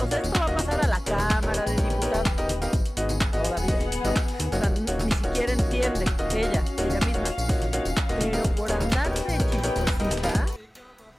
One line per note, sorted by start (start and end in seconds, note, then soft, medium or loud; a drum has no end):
0.00 0.18 A#1 medium
0.00 3.49 C#4 medium
0.00 0.59 F#4 medium
0.00 1.36 F5 medium
0.00 snare soft
0.00 shaker soft
0.11 0.24 A#3 medium
0.11 0.24 D#4 medium
0.11 0.24 F4 medium
0.11 0.24 F#4 medium
0.11 0.24 C#5 medium
0.11 closed hi-hat medium
0.11 open hi-hat loud
0.11 shaker medium
0.24 0.32 D#1 medium
0.24 closed hi-hat soft
0.24 tambourine medium
0.24 shaker soft
0.35 kick loud
0.35 snare loud
0.35 clap loud
0.35 closed hi-hat medium
0.35 tambourine medium
0.35 shaker soft
0.47 0.77 D#1 loud
0.47 0.57 A#3 medium
0.47 0.57 D#4 medium
0.47 0.57 F4 medium
0.47 0.57 F#4 medium
0.47 0.57 D#5 loud
0.47 snare soft
0.47 closed hi-hat medium
0.47 tambourine soft
0.47 shaker soft
0.59 closed hi-hat medium
0.59 open hi-hat loud
0.59 high conga loud
0.59 shaker medium
0.71 0.83 B3 medium
0.71 0.83 D#4 medium
0.71 0.83 G4 medium
0.71 0.83 A#4 medium
0.71 0.83 F5 medium
0.71 snare soft
0.71 closed hi-hat soft
0.71 tambourine medium
0.71 shaker soft
0.82 0.91 D#1 loud
0.82 kick loud
0.82 closed hi-hat medium
0.82 tambourine medium
0.82 shaker soft
0.87 3.32 B4 medium
0.95 closed hi-hat soft
0.95 tambourine soft
0.95 shaker soft
1.06 1.37 D#1 loud
1.06 1.19 B3 medium
1.06 1.19 D#4 medium
1.06 1.19 G4 medium
1.06 1.19 A#4 medium
1.06 1.19 C#5 medium
1.06 closed hi-hat medium
1.06 open hi-hat loud
1.06 shaker medium
1.18 clap soft
1.18 tambourine medium
1.18 high conga medium
1.18 shaker soft
1.30 kick loud
1.30 snare loud
1.30 clap loud
1.30 closed hi-hat medium
1.30 tambourine medium
1.30 shaker soft
1.42 1.59 D#1 medium
1.42 1.54 B3 medium
1.42 1.54 D#4 medium
1.42 1.54 G4 medium
1.42 1.54 A#4 medium
1.42 1.54 C#5 medium
1.42 closed hi-hat soft
1.42 tambourine soft
1.42 shaker soft
1.54 2.73 G5 medium
1.54 closed hi-hat medium
1.54 open hi-hat loud
1.54 shaker medium
1.66 2.08 A#1 medium
1.66 snare medium
1.66 tambourine medium
1.66 shaker soft
1.77 1.91 B3 medium
1.77 1.91 D#4 medium
1.77 1.91 G4 medium
1.77 1.91 A#4 medium
1.77 1.91 C#5 loud
1.77 kick loud
1.77 closed hi-hat medium
1.77 tambourine medium
1.77 shaker soft
1.90 closed hi-hat soft
1.90 tambourine soft
1.90 high conga medium
1.90 shaker soft
2.02 2.14 B3 medium
2.02 2.14 D#4 medium
2.02 2.14 G4 medium
2.02 2.14 A#4 medium
2.02 2.14 C#5 medium
2.02 closed hi-hat medium
2.02 open hi-hat loud
2.02 shaker medium
2.14 2.68 D#1 medium
2.14 closed hi-hat soft
2.14 tambourine medium
2.14 shaker soft
2.25 kick loud
2.25 snare loud
2.25 clap loud
2.25 closed hi-hat medium
2.25 tambourine medium
2.25 shaker soft
2.38 2.50 B3 medium
2.38 2.50 D#4 medium
2.38 2.50 G4 medium
2.38 2.50 A#4 medium
2.38 2.50 D#5 loud
2.38 closed hi-hat soft
2.38 tambourine soft
2.38 shaker soft
2.49 closed hi-hat medium
2.49 open hi-hat loud
2.49 high conga medium
2.49 shaker medium
2.62 2.72 B3 medium
2.62 2.72 D#4 medium
2.62 2.72 G4 medium
2.62 2.72 A#4 medium
2.62 2.72 F5 medium
2.62 snare soft
2.62 closed hi-hat soft
2.62 tambourine medium
2.62 shaker soft
2.73 2.82 G#1 medium
2.73 4.64 B3 medium
2.73 kick loud
2.73 closed hi-hat medium
2.73 tambourine medium
2.73 shaker soft
2.86 closed hi-hat soft
2.86 tambourine soft
2.86 shaker soft
2.95 3.27 G#1 medium
2.95 3.10 B3 medium
2.95 3.10 D#4 medium
2.95 3.10 F#4 medium
2.95 5.24 G#4 medium
2.95 3.10 G#4 medium
2.95 3.10 D#5 medium
2.95 closed hi-hat medium
2.95 open hi-hat loud
2.95 shaker medium
3.09 closed hi-hat soft
3.09 tambourine medium
3.09 high conga medium
3.09 shaker soft
3.20 kick loud
3.20 snare loud
3.20 clap loud
3.20 closed hi-hat medium
3.20 tambourine medium
3.20 shaker soft
3.33 3.50 G#1 medium
3.33 3.45 B3 medium
3.33 3.45 D#4 medium
3.33 3.45 F#4 medium
3.33 3.45 G#4 medium
3.33 3.45 D#5 medium
3.33 closed hi-hat soft
3.33 tambourine soft
3.33 shaker soft
3.44 closed hi-hat medium
3.44 open hi-hat loud
3.44 shaker medium
3.49 4.64 F#5 medium
3.57 3.99 D#1 medium
3.57 closed hi-hat soft
3.57 tambourine medium
3.57 shaker soft
3.68 3.81 B3 medium
3.68 3.81 D#4 medium
3.68 3.81 F#4 medium
3.68 3.81 G#4 medium
3.68 3.81 D#5 loud
3.68 kick loud
3.68 closed hi-hat medium
3.68 open hi-hat medium
3.68 tambourine medium
3.68 shaker soft
3.80 snare soft
3.80 closed hi-hat soft
3.80 tambourine soft
3.80 high conga medium
3.80 shaker soft
3.92 closed hi-hat medium
3.92 open hi-hat loud
3.92 shaker medium
4.04 4.13 G#1 medium
4.04 4.16 B3 medium
4.04 4.16 D#4 medium
4.04 4.16 F#4 medium
4.04 4.16 G#4 medium
4.04 4.16 D#5 medium
4.04 closed hi-hat soft
4.04 tambourine medium
4.04 shaker soft
4.16 kick loud
4.16 snare loud
4.16 clap loud
4.16 closed hi-hat medium
4.16 tambourine medium
4.16 shaker soft
4.28 snare soft
4.28 closed hi-hat soft
4.28 tambourine soft
4.28 shaker soft
4.39 4.49 D#2 medium
4.39 closed hi-hat medium
4.39 open hi-hat loud
4.39 high conga medium
4.39 shaker medium
4.52 4.60 F#1 medium
4.52 4.72 A#3 medium
4.52 4.72 D#4 medium
4.52 4.72 F4 medium
4.52 4.72 F#4 medium
4.52 4.72 C#5 medium
4.52 snare soft
4.52 closed hi-hat soft
4.52 tambourine medium
4.52 shaker soft
4.64 4.72 D#1 medium
4.64 10.56 C#4 medium
4.64 kick loud
4.64 closed hi-hat medium
4.64 tambourine medium
4.64 shaker soft
4.76 closed hi-hat soft
4.76 tambourine soft
4.76 shaker soft
4.84 5.18 D#1 loud
4.84 5.00 A#3 medium
4.84 5.00 D#4 medium
4.84 5.00 F4 medium
4.84 8.21 F#4 medium
4.84 5.00 F#4 medium
4.84 5.00 C#5 medium
4.84 closed hi-hat medium
4.84 open hi-hat loud
4.84 shaker medium
4.99 clap soft
4.99 tambourine medium
4.99 high conga medium
4.99 shaker soft
5.11 kick loud
5.11 snare loud
5.11 clap loud
5.11 closed hi-hat medium
5.11 tambourine medium
5.11 shaker soft
5.24 5.40 D#1 medium
5.24 5.35 A#3 medium
5.24 5.35 D#4 medium
5.24 5.35 F4 medium
5.24 5.35 F#4 medium
5.24 5.35 C#5 medium
5.24 closed hi-hat soft
5.24 tambourine soft
5.24 shaker soft
5.35 closed hi-hat medium
5.35 open hi-hat loud
5.35 shaker medium
5.47 5.89 A#1 medium
5.47 snare medium
5.47 tambourine medium
5.47 shaker soft
5.59 5.72 A#3 medium
5.59 5.72 D#4 medium
5.59 5.72 F4 medium
5.59 5.72 F#4 medium
5.59 5.72 C#5 loud
5.59 kick loud
5.59 closed hi-hat medium
5.59 tambourine medium
5.59 shaker soft
5.71 closed hi-hat soft
5.71 tambourine soft
5.71 high conga medium
5.71 shaker soft
5.80 5.95 A#3 medium
5.80 5.95 D#4 medium
5.80 5.95 F4 medium
5.80 5.95 F#4 medium
5.80 5.95 C#5 medium
5.80 9.07 F5 medium
5.80 closed hi-hat medium
5.80 open hi-hat loud
5.80 shaker medium
5.95 6.49 D#1 medium
5.95 closed hi-hat soft
5.95 tambourine medium
5.95 shaker soft
6.06 kick loud
6.06 snare loud
6.06 clap loud
6.06 closed hi-hat medium
6.06 tambourine medium
6.06 shaker soft
6.18 6.31 A#3 medium
6.18 6.31 D#4 medium
6.18 6.31 F4 medium
6.18 6.31 F#4 medium
6.18 6.31 D#5 loud
6.18 closed hi-hat soft
6.18 tambourine soft
6.18 shaker soft
6.30 closed hi-hat medium
6.30 open hi-hat loud
6.30 high conga medium
6.30 shaker medium
6.43 6.54 A#3 medium
6.43 6.54 D#4 medium
6.43 6.54 F4 medium
6.43 6.54 F#4 medium
6.43 6.54 F5 medium
6.43 snare soft
6.43 closed hi-hat soft
6.43 tambourine medium
6.43 shaker soft
6.54 6.63 D#1 loud
6.54 kick loud
6.54 closed hi-hat medium
6.54 tambourine medium
6.54 shaker soft
6.66 closed hi-hat soft
6.66 tambourine soft
6.66 shaker soft
6.78 7.08 D#1 loud
6.78 6.91 A#3 medium
6.78 6.91 D#4 medium
6.78 6.91 F4 medium
6.78 6.91 F#4 medium
6.78 6.91 C#5 medium
6.78 closed hi-hat medium
6.78 open hi-hat loud
6.78 shaker medium
6.90 tambourine medium
6.90 high conga medium
6.90 shaker soft
7.01 kick loud
7.01 snare loud
7.01 clap loud
7.01 closed hi-hat medium
7.01 tambourine medium
7.01 shaker soft
7.14 7.31 D#1 medium
7.14 7.26 A#3 medium
7.14 7.26 D#4 medium
7.14 7.26 F4 medium
7.14 7.26 F#4 medium
7.14 7.26 C#5 medium
7.14 closed hi-hat medium
7.14 tambourine soft
7.14 shaker soft
7.25 closed hi-hat medium
7.25 open hi-hat loud
7.25 shaker medium
7.38 7.80 A#1 medium
7.38 tambourine medium
7.38 shaker soft
7.49 7.62 A#3 medium
7.49 7.62 D#4 medium
7.49 7.62 F4 medium
7.49 7.62 F#4 medium
7.49 7.62 C#5 loud
7.49 kick loud
7.49 closed hi-hat medium
7.49 open hi-hat medium
7.49 tambourine medium
7.49 shaker soft
7.62 snare soft
7.62 closed hi-hat medium
7.62 tambourine soft
7.62 high conga medium
7.62 shaker soft
7.73 7.86 A#3 medium
7.73 7.86 D#4 medium
7.73 7.86 F4 medium
7.73 7.86 F#4 medium
7.73 7.86 C#5 medium
7.73 closed hi-hat medium
7.73 open hi-hat loud
7.73 shaker medium
7.85 7.94 D#1 medium
7.85 closed hi-hat soft
7.85 tambourine medium
7.85 shaker soft
7.97 kick loud
7.97 snare loud
7.97 clap loud
7.97 closed hi-hat medium
7.97 shaker soft
8.09 8.39 D#1 medium
8.09 8.19 A#3 medium
8.09 8.19 D#4 medium
8.09 8.19 F4 medium
8.09 8.19 F#4 medium
8.09 8.19 D#5 loud
8.09 snare soft
8.09 closed hi-hat medium
8.09 tambourine soft
8.09 shaker soft
8.21 closed hi-hat medium
8.21 open hi-hat loud
8.21 high conga medium
8.21 shaker medium
8.33 8.45 B3 medium
8.33 8.45 D#4 medium
8.33 8.45 G4 medium
8.33 8.45 A#4 medium
8.33 10.56 B4 medium
8.33 8.45 F5 medium
8.33 snare soft
8.33 closed hi-hat soft
8.33 tambourine medium
8.33 shaker soft
8.45 8.53 D#1 medium
8.45 kick loud
8.45 closed hi-hat medium
8.45 shaker soft
8.57 closed hi-hat medium
8.57 tambourine soft
8.57 shaker soft
8.68 8.99 D#1 loud
8.68 8.81 B3 medium
8.68 8.81 D#4 medium
8.68 8.81 G4 medium
8.68 8.81 A#4 medium
8.68 8.81 C#5 medium
8.68 closed hi-hat medium
8.68 open hi-hat loud
8.68 shaker medium
8.80 clap soft
8.80 tambourine medium
8.80 high conga medium
8.80 shaker soft
8.91 kick loud
8.91 snare loud
8.91 clap loud
8.91 closed hi-hat medium
8.91 tambourine medium
8.91 shaker soft
9.05 9.21 D#1 medium
9.05 9.16 B3 medium
9.05 9.16 D#4 medium
9.05 9.16 G4 medium
9.05 9.16 A#4 medium
9.05 9.16 C#5 medium
9.05 closed hi-hat medium
9.05 tambourine soft
9.05 shaker soft
9.10 10.35 G5 medium
9.16 snare loud
9.16 closed hi-hat medium
9.16 open hi-hat loud
9.16 shaker medium
9.28 9.70 A#1 medium
9.28 tambourine medium
9.28 shaker soft
9.40 9.53 B3 medium
9.40 9.53 D#4 medium
9.40 9.53 G4 medium
9.40 9.53 A#4 medium
9.40 9.53 C#5 loud
9.40 kick loud
9.40 closed hi-hat medium
9.40 tambourine medium
9.40 shaker soft
9.52 snare loud
9.52 closed hi-hat medium
9.52 tambourine soft
9.52 high conga medium
9.52 shaker soft
9.64 9.76 B3 medium
9.64 9.76 D#4 medium
9.64 9.76 G4 medium
9.64 9.76 A#4 medium
9.64 9.76 C#5 medium
9.64 snare soft
9.64 open hi-hat loud
9.64 shaker medium
9.76 10.30 D#1 medium
9.76 closed hi-hat medium
9.76 tambourine medium
9.76 shaker soft
9.87 kick loud
9.87 snare loud
9.87 clap loud
9.87 closed hi-hat medium
9.87 tambourine medium
9.87 shaker soft
10.00 10.12 B3 medium
10.00 10.12 D#4 medium
10.00 10.12 G4 medium
10.00 10.12 A#4 medium
10.00 10.12 D#5 loud
10.00 closed hi-hat medium
10.00 tambourine soft
10.00 shaker soft
10.11 snare medium
10.11 closed hi-hat medium
10.11 open hi-hat loud
10.11 high conga medium
10.11 shaker medium
10.17 snare medium
10.17 closed hi-hat medium
10.23 10.34 B3 medium
10.23 10.34 D#4 medium
10.23 10.34 G4 medium
10.23 10.34 A#4 medium
10.23 10.34 F5 medium
10.23 snare medium
10.23 closed hi-hat soft
10.23 closed hi-hat medium
10.23 tambourine medium
10.23 shaker soft
10.29 snare medium
10.29 closed hi-hat medium
10.35 10.44 G#1 loud
10.35 10.56 F#4 medium
10.35 kick loud
10.35 closed hi-hat medium
10.35 tambourine medium
10.35 shaker soft
10.47 closed hi-hat medium
10.47 tambourine soft
10.47 shaker soft